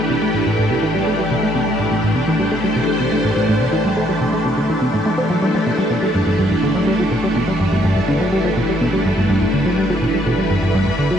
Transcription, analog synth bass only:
0.10 0.17 C3 medium
0.22 0.29 A3 medium
0.34 0.42 A2 medium
0.46 0.58 A2 medium
0.58 0.70 A2 loud
0.71 0.78 C3 medium
0.83 0.94 E3 medium
0.95 1.06 G3 medium
1.07 1.14 A3 loud
1.19 1.23 G3 medium
1.31 1.35 C3 medium
1.43 1.47 A3 medium
1.55 1.62 C3 medium
1.67 1.75 A3 medium
1.79 1.87 A2 medium
1.91 2.03 A2 medium
2.03 2.15 A2 medium
2.15 2.23 C3 medium
2.27 2.39 E3 medium
2.39 2.51 G3 medium
2.52 2.59 A3 medium
2.64 2.68 G3 medium
2.76 2.80 C3 medium
2.88 2.92 A3 medium
3.00 3.08 C3 medium
3.12 3.20 A3 medium
3.24 3.32 A2 medium
3.36 3.48 A2 medium
3.48 3.60 A2 loud
3.61 3.68 C3 medium
3.73 3.84 E3 medium
3.85 3.96 G3 medium
3.97 4.04 A3 medium
4.09 4.13 G3 medium
4.21 4.26 C3 medium
4.33 4.38 A3 medium
4.45 4.53 C3 medium
4.57 4.69 D3 medium
4.69 4.81 E3 medium
4.82 4.89 C3 medium
4.94 5.01 A2 medium
5.06 5.10 A3 loud
5.18 5.25 C4 medium
5.30 5.41 F#3 medium
5.42 5.50 G3 loud
5.54 5.59 F#3 medium
5.66 5.71 B2 medium
5.78 5.83 G3 medium
5.90 5.98 B2 medium
6.03 6.10 G3 medium
6.15 6.22 G2 medium
6.27 6.38 G2 medium
6.39 6.50 G2 loud
6.51 6.55 G2 medium
6.63 6.74 D3 loud
6.75 6.86 F#3 medium
6.87 6.95 G3 loud
6.99 7.04 F#3 medium
7.11 7.16 B2 medium
7.24 7.28 G3 medium
7.36 7.43 B2 medium
7.48 7.55 G3 medium
7.60 7.67 G2 medium
7.72 7.83 G2 medium
7.84 7.95 G2 loud
7.96 8.01 G2 medium
8.08 8.20 D3 medium
8.20 8.32 F#3 medium
8.32 8.40 G3 loud
8.44 8.49 F#3 medium
8.57 8.61 B2 medium
8.69 8.73 G3 medium
8.81 8.88 B2 medium
8.93 9.00 G3 medium
9.05 9.13 G2 medium
9.17 9.28 G2 medium
9.29 9.41 G2 loud
9.41 9.46 G2 medium
9.53 9.65 D3 loud
9.66 9.77 F#3 medium
9.78 9.85 G3 medium
9.90 9.94 F#3 medium
10.02 10.06 B2 medium
10.14 10.18 G3 medium
10.26 10.34 B2 medium
10.38 10.46 G3 medium
10.50 10.58 G2 medium
10.62 10.74 G2 medium
10.74 10.86 G2 loud
10.87 10.91 G2 medium
10.99 11.10 D3 loud
11.11 11.18 F#3 medium

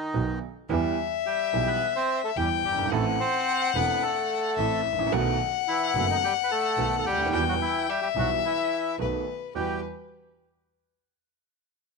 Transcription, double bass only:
0.14 0.38 B1 medium
0.69 0.93 E2 loud
1.53 1.77 B1 medium
2.36 2.60 E2 medium
2.64 2.90 G1 medium
2.91 3.15 A1 medium
3.74 3.98 E1 medium
4.57 4.80 A1 medium
4.85 5.11 A1 medium
5.12 5.35 B1 medium
5.94 6.18 F#1 medium
6.77 7.01 B1 medium
7.05 7.32 D2 medium
7.32 7.56 E2 medium
8.15 8.39 B1 medium
8.99 9.22 B1 medium
9.55 9.78 E2 medium

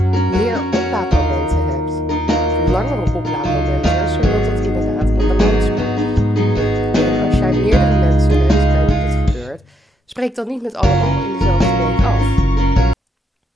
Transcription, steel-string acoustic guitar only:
0.00 0.15 F#3 medium
0.00 0.15 C#4 medium
0.00 0.13 F#4 medium
0.00 0.12 A#4 medium
0.13 0.32 C#4 soft
0.13 0.32 F#4 soft
0.13 0.33 A#4 medium
0.32 0.53 F#3 medium
0.32 0.53 C#4 medium
0.32 0.53 F#4 medium
0.32 0.52 A#4 medium
0.53 0.71 C#4 soft
0.53 0.72 F#4 soft
0.53 0.72 A#4 soft
0.72 1.11 C#4 medium
0.72 1.11 F#4 medium
0.72 1.11 A#4 medium
1.11 2.13 D#3 medium
1.11 2.13 F#3 medium
1.11 2.11 D#4 medium
1.11 2.09 F4 medium
1.11 2.08 A#4 medium
2.09 2.28 D#4 soft
2.09 2.28 F4 soft
2.09 2.28 A#4 medium
2.28 2.67 D#3 medium
2.28 2.66 F#3 medium
2.28 2.67 D#4 medium
2.28 2.67 F4 medium
2.28 2.68 A#4 medium
2.67 3.26 F#3 medium
2.67 3.26 D#4 medium
2.67 3.25 F4 medium
2.67 3.24 A#4 medium
3.25 3.44 D#4 soft
3.25 3.44 F4 soft
3.25 3.45 A#4 medium
3.44 3.83 F#3 medium
3.44 3.83 D#4 medium
3.44 3.83 F4 medium
3.44 3.84 A#4 medium
3.83 4.22 D#3 medium
3.83 4.22 F#3 medium
3.83 4.23 D#4 medium
3.83 4.23 F4 medium
3.83 4.24 A#4 medium
4.23 5.20 G#2 medium
4.23 5.39 D#3 medium
4.23 5.20 F#3 medium
4.23 5.20 B3 medium
4.23 5.20 D#4 medium
4.23 5.19 G#4 medium
5.20 5.38 F#3 soft
5.20 5.39 B3 soft
5.20 5.39 D#4 soft
5.20 5.39 G#4 medium
5.39 5.78 G#2 medium
5.39 5.78 D#3 medium
5.39 5.76 F#3 medium
5.39 5.77 B3 medium
5.39 5.77 D#4 medium
5.39 5.78 G#4 loud
5.77 5.97 F#3 medium
5.77 5.97 B3 medium
5.77 5.96 D#4 medium
5.77 5.95 G#4 medium
5.97 6.37 F#3 soft
5.97 6.36 B3 soft
5.97 6.35 D#4 soft
5.97 6.35 G#4 soft
6.36 6.54 F#3 soft
6.36 6.55 B3 soft
6.36 6.55 D#4 medium
6.36 6.56 G#4 medium
6.55 6.94 F#3 medium
6.55 6.94 B3 medium
6.55 6.95 D#4 medium
6.55 6.95 G#4 medium
6.94 7.53 G#2 medium
6.94 7.53 D#3 loud
6.94 7.53 F#3 medium
6.94 7.52 B3 medium
6.94 7.52 D#4 loud
6.94 7.51 G#4 loud
7.52 7.71 F#3 soft
7.52 7.72 B3 soft
7.52 7.71 D#4 soft
7.52 7.72 G#4 medium
7.71 8.30 C#3 medium
7.71 8.30 G#3 medium
7.71 8.31 D#4 medium
7.71 8.30 F4 medium
7.71 8.28 G#4 medium
8.29 8.49 D#4 soft
8.29 8.49 F4 medium
8.29 8.49 G#4 medium
8.49 8.89 C#3 medium
8.49 8.88 G#3 medium
8.49 8.88 D#4 medium
8.49 8.89 F4 medium
8.49 8.89 G#4 medium
8.89 9.28 G#3 medium
8.89 9.28 D#4 medium
8.89 9.28 F4 medium
8.89 9.29 G#4 medium
10.83 11.02 F#3 medium
10.83 11.02 C#4 medium
10.83 11.03 F4 medium
10.83 11.02 A#4 medium
11.03 11.42 C#4 soft
11.03 11.41 F4 soft
11.03 11.40 A#4 medium
11.41 11.60 C#4 soft
11.41 11.61 F4 soft
11.41 11.60 A#4 medium
11.60 11.98 F#3 medium
11.60 11.99 C#4 medium
11.60 12.00 F4 medium
11.60 12.00 A#4 medium
11.99 12.18 F#3 medium
11.99 12.19 C#4 medium
11.99 12.19 F4 medium
11.99 12.17 A#4 medium
12.18 12.58 C#4 soft
12.18 12.57 F4 soft
12.18 12.56 A#4 medium
12.57 12.75 C#4 soft
12.57 12.76 F4 soft
12.57 12.76 A#4 medium
12.76 12.93 F#3 medium
12.76 12.93 C#4 medium
12.76 12.93 F4 medium
12.76 12.93 A#4 medium

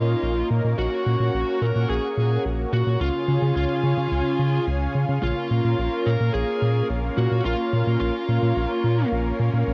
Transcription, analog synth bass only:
0.00 0.15 A#2 medium
0.23 0.43 A#1 medium
0.50 0.61 A#2 loud
0.64 0.75 A#2 medium
0.78 0.88 A#1 loud
1.06 1.16 A#2 medium
1.20 1.30 A#2 medium
1.34 1.44 A#1 medium
1.62 1.72 A#2 medium
1.75 1.86 A#2 medium
1.89 2.00 A#1 medium
2.17 2.38 A#2 medium
2.45 2.65 A#1 medium
2.73 2.83 A#2 loud
2.87 2.97 A#2 medium
3.00 3.11 C#2 medium
3.28 3.38 C#3 medium
3.42 3.52 C#3 medium
3.56 3.66 C#2 medium
3.84 3.94 C#3 medium
3.98 4.08 C#3 medium
4.12 4.22 C#2 medium
4.39 4.60 C#3 medium
4.67 4.88 C#2 loud
4.95 5.05 C#3 medium
5.09 5.19 C#3 medium
5.23 5.33 A#1 loud
5.51 5.61 A#2 medium
5.64 5.75 A#2 medium
5.79 5.89 A#1 medium
6.06 6.16 A#2 medium
6.20 6.30 A#2 medium
6.34 6.44 A#1 loud
6.62 6.82 A#2 medium
6.89 7.10 A#1 medium
7.17 7.27 A#2 loud
7.31 7.41 A#2 medium
7.45 7.55 A#1 medium
7.73 7.83 A#2 medium
7.87 7.97 A#2 medium
8.01 8.11 A#1 medium
8.29 8.39 A#2 medium
8.42 8.52 A#2 medium
8.56 8.66 A#1 loud
8.84 9.04 A#2 medium
9.12 9.32 A#1 medium
9.39 9.50 A#2 loud
9.53 9.64 A#2 medium
9.67 9.73 A#1 medium

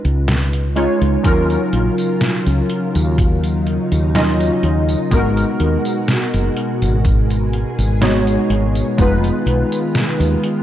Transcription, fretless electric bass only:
0.05 0.86 C#2 medium
1.01 1.16 C#2 medium
1.25 1.56 D#2 medium
1.73 1.89 A#1 medium
2.47 2.61 C#2 medium
2.95 3.77 D#2 medium
3.92 4.49 D#2 medium
4.63 4.94 D#2 medium
5.11 5.43 G#1 loud
5.60 5.76 D#2 medium
6.34 6.48 F#1 medium
6.82 7.63 G#1 medium
7.79 8.36 G#1 medium
8.50 8.81 G#1 medium
8.98 9.30 F1 loud
9.46 9.62 B1 medium
10.20 10.35 D#2 medium

